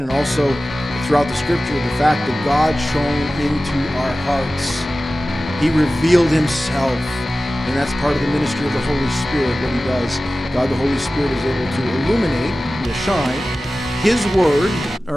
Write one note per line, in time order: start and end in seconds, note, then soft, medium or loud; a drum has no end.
0.10 0.23 B1 loud
0.10 0.49 B2 medium
0.10 0.49 F#3 medium
0.10 0.49 B3 loud
0.30 0.43 B1 medium
0.49 0.63 B1 medium
0.49 0.69 B2 medium
0.49 0.69 F#3 medium
0.49 0.70 B3 medium
0.69 0.83 B1 medium
0.69 0.89 B2 medium
0.69 0.90 F#3 medium
0.69 0.89 B3 medium
0.90 1.03 B1 medium
0.90 1.30 B2 medium
0.90 1.30 F#3 medium
0.90 1.30 B3 medium
1.10 1.23 B1 medium
1.31 1.43 F#1 medium
1.31 1.49 B2 medium
1.31 1.50 F#3 loud
1.31 1.50 B3 medium
1.50 1.63 B1 medium
1.50 1.68 B2 medium
1.50 1.69 F#3 medium
1.50 1.69 B3 medium
1.69 1.84 B1 loud
1.69 2.08 B2 medium
1.69 2.09 F#3 loud
1.69 2.09 B3 medium
1.91 2.03 B1 medium
2.09 2.23 G#2 medium
2.09 2.27 B2 medium
2.09 2.27 F#3 medium
2.09 2.27 B3 medium
2.28 2.42 G#2 medium
2.28 2.48 B2 medium
2.28 2.48 F#3 medium
2.28 2.48 B3 medium
2.49 2.63 B1 medium
2.49 2.87 B2 medium
2.49 2.86 F#3 medium
2.49 2.87 B3 medium
2.70 2.82 B1 medium
2.88 3.03 B1 medium
2.88 3.06 B2 medium
2.88 3.07 F#3 loud
2.88 3.07 B3 medium
3.08 3.22 F1 medium
3.08 3.27 B2 medium
3.08 3.27 F#3 medium
3.08 3.27 B3 medium
3.28 3.41 F#1 medium
3.28 3.68 F#2 medium
3.28 3.68 C#3 medium
3.28 3.69 F#3 medium
3.49 3.62 F#1 medium
3.68 3.81 F#1 medium
3.68 3.88 F#2 medium
3.68 3.88 C#3 medium
3.68 3.89 F#3 loud
3.88 4.01 F#1 medium
3.88 4.08 F#2 medium
3.88 4.08 C#3 medium
3.88 4.08 F#3 medium
4.08 4.21 F#1 medium
4.08 4.47 F#2 medium
4.08 4.47 C#3 medium
4.08 4.48 F#3 medium
4.29 4.42 F#1 medium
4.48 4.62 F#1 medium
4.48 4.67 F#2 medium
4.48 4.67 C#3 medium
4.48 4.67 F#3 medium
4.67 4.82 G#1 medium
4.67 4.87 E2 medium
4.67 4.86 B2 medium
4.67 4.87 E3 loud
4.88 5.01 G#1 medium
4.88 5.27 E2 medium
4.88 5.27 B2 loud
4.88 5.27 E3 medium
5.08 5.21 G#1 medium
5.28 5.47 E2 medium
5.28 5.41 F#2 medium
5.28 5.47 B2 medium
5.28 5.48 E3 medium
5.47 5.67 E2 medium
5.47 5.60 F#2 medium
5.47 5.67 B2 medium
5.47 5.68 E3 medium
5.68 5.81 G#1 medium
5.68 6.07 E2 medium
5.68 6.07 B2 loud
5.68 6.07 E3 medium
5.87 6.00 G#1 medium
6.07 6.20 G#1 medium
6.07 6.26 E2 medium
6.07 6.26 B2 medium
6.07 6.27 E3 medium
6.27 6.40 A#1 medium
6.27 6.46 E2 medium
6.27 6.46 B2 medium
6.27 6.47 E3 medium
6.47 6.60 B1 medium
6.47 6.87 B2 medium
6.47 6.87 F#3 loud
6.47 6.87 B3 loud
6.67 6.80 B1 medium
6.87 7.01 B1 medium
6.87 7.07 B2 medium
6.87 7.07 F#3 medium
6.87 7.08 B3 medium
7.07 7.20 B1 medium
7.07 7.25 B2 medium
7.07 7.26 F#3 medium
7.07 7.26 B3 medium
7.26 7.40 B1 medium
7.26 7.64 B2 medium
7.26 7.65 F#3 medium
7.26 7.65 B3 medium
7.47 7.60 B1 medium
7.65 7.80 F#1 medium
7.65 7.84 B2 medium
7.65 7.86 F#3 medium
7.65 7.85 B3 medium
7.86 8.00 B1 medium
7.86 8.06 B2 medium
7.86 8.06 F#3 medium
7.86 8.06 B3 medium
8.07 8.20 B1 medium
8.07 8.44 B2 medium
8.07 8.45 F#3 medium
8.07 8.45 B3 loud
8.27 8.40 B1 medium
8.45 8.59 G#2 medium
8.45 8.63 B2 medium
8.45 8.65 F#3 medium
8.45 8.65 B3 medium
8.65 8.79 G#2 medium
8.65 8.84 B2 medium
8.65 8.84 F#3 medium
8.65 8.84 B3 medium
8.84 8.98 B1 medium
8.84 9.23 B2 medium
8.84 9.24 F#3 loud
8.84 9.24 B3 medium
9.06 9.19 B1 medium
9.25 9.39 B1 medium
9.25 9.43 B2 medium
9.25 9.44 F#3 medium
9.25 9.44 B3 medium
9.44 9.59 F1 medium
9.44 9.64 B2 medium
9.44 9.64 F#3 medium
9.44 9.65 B3 medium
9.65 9.78 F#1 loud
9.65 10.04 F#2 loud
9.65 10.05 C#3 loud
9.65 10.05 F#3 medium
9.85 9.98 F#1 medium
10.05 10.19 F#1 medium
10.05 10.23 F#2 medium
10.05 10.23 C#3 medium
10.05 10.24 F#3 medium
10.24 10.38 F#1 medium
10.24 10.43 F#2 medium
10.24 10.44 C#3 medium
10.24 10.44 F#3 medium
10.44 10.58 F#1 medium
10.44 10.83 F#2 medium
10.44 10.84 C#3 medium
10.44 10.84 F#3 medium
10.65 10.78 F#1 medium
10.85 10.98 F#1 medium
10.85 11.04 F#2 medium
10.85 11.04 C#3 medium
10.85 11.04 F#3 loud
11.04 11.19 G#1 medium
11.04 11.25 E2 medium
11.04 11.24 B2 medium
11.04 11.25 E3 medium
11.25 11.38 G#1 loud
11.25 11.64 E2 loud
11.25 11.65 B2 medium
11.25 11.65 E3 loud
11.45 11.58 G#1 medium
11.66 11.83 E2 medium
11.66 11.78 F#2 medium
11.66 11.84 B2 medium
11.66 11.84 E3 medium
11.84 12.04 E2 medium
11.84 11.97 F#2 medium
11.84 12.04 B2 medium
11.84 12.04 E3 medium
12.04 12.17 G#1 medium
12.04 12.43 E2 medium
12.04 12.44 B2 loud
12.04 12.44 E3 medium
12.25 12.38 G#1 medium
12.44 12.58 G#1 medium
12.44 12.62 E2 medium
12.44 12.62 B2 medium
12.44 12.63 E3 loud
12.63 12.77 D#2 medium
12.63 12.82 E2 medium
12.63 12.82 B2 medium
12.63 12.83 E3 medium
12.83 12.98 B1 medium
12.83 13.23 B2 medium
12.83 13.24 F#3 medium
12.83 13.24 B3 medium
12.83 kick loud
12.83 open hi-hat medium
13.05 13.18 B1 medium
13.23 13.38 B1 medium
13.23 13.42 B2 medium
13.23 13.42 F#3 medium
13.23 13.43 B3 medium
13.23 snare loud
13.23 open hi-hat medium
13.42 13.58 B1 medium
13.42 13.62 B2 medium
13.42 13.63 F#3 medium
13.42 13.63 B3 medium
13.55 kick medium
13.63 13.76 B1 medium
13.63 14.01 B2 medium
13.63 14.03 F#3 medium
13.63 14.03 B3 medium
13.63 kick loud
13.63 open hi-hat medium
13.85 13.97 B1 medium
14.03 14.17 F#1 medium
14.03 14.23 B2 medium
14.03 14.24 F#3 medium
14.03 14.23 B3 loud
14.03 snare loud
14.03 open hi-hat medium
14.24 14.37 B1 medium
14.24 14.41 B2 medium
14.24 14.43 F#3 medium
14.24 14.42 B3 medium
14.34 kick medium
14.43 14.56 B1 loud
14.43 14.81 B2 medium
14.43 14.82 F#3 medium
14.43 14.82 B3 medium
14.43 kick medium
14.43 open hi-hat medium
14.64 14.76 B1 medium
14.83 14.97 G#2 loud
14.83 14.98 B2 medium
14.83 14.98 F#3 medium
14.83 14.98 B3 medium
14.83 snare loud
14.83 open hi-hat medium